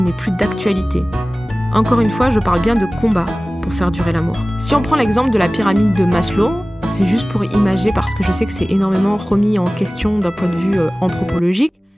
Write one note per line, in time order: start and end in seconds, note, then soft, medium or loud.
0.05 0.33 B1 medium
0.05 0.74 B2 medium
0.05 0.25 D#5 loud
0.27 0.41 F#5 medium
0.41 0.72 D#2 medium
0.41 0.60 F#3 medium
0.41 0.50 B3 medium
0.41 0.61 B3 medium
0.41 0.50 D#4 medium
0.41 0.61 D#4 medium
0.41 0.51 F#4 medium
0.41 0.60 F#4 medium
0.41 0.60 D#5 medium
0.61 0.78 D#4 soft
0.61 0.77 F#4 medium
0.61 1.35 D#5 medium
0.77 1.08 C#2 medium
0.77 1.11 F#2 medium
1.12 1.43 B1 loud
1.12 1.47 B2 medium
1.12 1.22 B3 medium
1.12 1.22 D#4 medium
1.12 1.22 F#4 medium
1.34 1.48 F#5 medium
1.48 2.03 A1 medium
1.48 2.17 A2 loud
1.48 2.01 A5 loud
1.85 2.18 E3 loud
1.85 1.93 A3 medium
1.85 2.19 A3 medium
1.85 1.94 C#4 medium
1.85 2.19 C#4 medium
1.85 2.19 E4 loud
1.85 1.94 E4 medium
2.05 2.21 A5 medium
2.20 2.75 E1 medium
2.20 2.54 G#2 medium
2.20 2.41 G#5 loud
2.41 2.56 F#5 medium
2.56 2.90 F#2 medium
2.56 2.65 A3 medium
2.56 2.65 C#4 medium
2.56 2.65 E4 medium
2.56 2.75 E5 medium
2.76 2.92 G#5 medium
2.91 3.18 E1 loud
2.91 3.60 E2 loud
2.91 3.11 F#5 loud
3.11 3.26 E5 medium
3.27 3.57 D#2 medium
3.27 3.45 E3 medium
3.27 3.46 G#3 loud
3.27 3.36 B3 medium
3.27 3.46 B3 medium
3.27 3.36 E4 medium
3.27 3.46 E4 loud
3.27 4.17 G#5 loud
3.47 3.63 B3 soft
3.47 3.62 E4 medium
3.62 3.93 C#2 medium
3.62 3.97 F#2 medium
3.98 4.28 B1 medium
3.98 4.32 G#2 medium
3.98 4.07 B3 medium
3.98 4.07 E4 medium
4.18 4.34 F#5 medium
4.34 4.88 A1 medium
4.34 5.01 A2 medium
4.34 4.91 E5 loud
4.69 5.03 E3 medium
4.69 4.78 A3 medium
4.69 5.04 A3 medium
4.69 4.78 C#4 medium
4.69 5.04 C#4 loud
4.69 4.78 E4 medium
4.69 5.04 E4 loud
4.89 5.04 F#5 medium
5.05 5.59 E1 medium
5.05 5.73 E2 medium
5.05 5.24 G#5 medium
5.24 5.29 A5 loud
5.40 5.59 E3 medium
5.40 5.59 A3 medium
5.40 5.49 A3 medium
5.40 5.59 C#4 loud
5.40 5.49 C#4 medium
5.40 5.58 E4 loud
5.40 5.49 E4 medium
5.40 5.60 A5 loud
5.59 5.76 C#4 soft
5.59 5.75 E4 medium
5.59 5.76 F#5 loud
5.76 6.03 A1 loud
5.76 6.44 A2 loud
5.76 5.95 E5 loud
5.95 6.10 G#5 loud
6.11 6.41 F#1 medium
6.11 6.45 E3 medium
6.11 6.45 A3 loud
6.11 6.20 A3 medium
6.11 6.20 C#4 medium
6.11 6.46 C#4 medium
6.11 6.20 E4 medium
6.11 6.46 E4 loud
6.11 6.30 F#5 loud
6.30 7.03 E5 loud
6.47 6.77 G#1 medium
6.47 7.15 E2 medium
6.82 7.13 A1 loud
6.82 7.01 E3 medium
6.82 7.01 A3 medium
6.82 6.91 A3 medium
6.82 7.01 C#4 medium
6.82 6.91 C#4 medium
6.82 7.00 E4 loud
6.82 6.91 E4 medium
7.02 7.18 C#4 soft
7.02 7.17 E4 medium
7.02 7.18 F#5 medium
7.18 7.45 B1 medium
7.18 7.86 B2 loud
7.18 7.69 D#5 loud
7.53 7.84 B1 loud
7.53 7.87 F#3 medium
7.53 7.62 B3 medium
7.53 7.88 B3 medium
7.53 7.62 D#4 medium
7.53 7.88 D#4 loud
7.53 7.62 F#4 medium
7.53 7.88 F#4 loud
7.73 7.88 F#5 medium
7.88 8.19 C#2 medium
7.88 8.23 G#2 medium
7.88 8.07 G#5 loud
8.07 8.22 B5 loud
8.23 8.54 D#2 medium
8.23 8.58 F#2 medium
8.23 8.33 B3 medium
8.23 8.33 D#4 medium
8.23 8.33 F#4 medium
8.23 8.57 F#5 loud
8.59 9.13 E2 loud
8.59 9.28 E2 loud
8.59 9.62 E5 loud
8.95 9.14 E3 medium
8.95 9.14 G#3 medium
8.95 9.03 B3 medium
8.95 9.14 B3 medium
8.95 9.04 E4 medium
8.95 9.13 E4 loud
9.14 9.31 B3 soft
9.14 9.30 E4 medium
9.30 9.85 B1 medium
9.30 9.99 B2 medium
9.66 9.85 E3 medium
9.66 9.85 G#3 medium
9.66 9.75 B3 medium
9.66 9.85 B3 medium
9.66 9.75 E4 medium
9.66 9.84 E4 loud
9.85 10.02 B3 soft
9.85 10.01 E4 medium
9.85 10.19 F#5 loud
10.01 10.56 E2 medium
10.01 10.70 E2 medium
10.22 10.36 E5 medium
10.37 10.56 E3 medium
10.37 10.56 G#3 medium
10.37 10.56 B3 medium
10.37 10.55 E4 loud
10.37 10.71 E5 medium
10.56 10.73 B3 soft
10.56 10.72 E4 medium
10.73 11.27 B1 medium
10.73 11.39 B2 medium
10.73 11.09 G#5 loud
11.08 11.39 E3 medium
11.08 11.39 G#3 medium
11.08 11.39 B3 medium
11.08 11.39 E4 loud
11.08 11.27 F#5 loud
11.29 11.39 E5 medium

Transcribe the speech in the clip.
n'est plus d'actualité. Encore une fois, je parle bien de combat pour faire durer l'amour. Si on prend l'exemple de la pyramide de Maslow, c'est juste pour imager parce que je sais que c'est énormément remis en question d'un point de vue euh, anthropologique,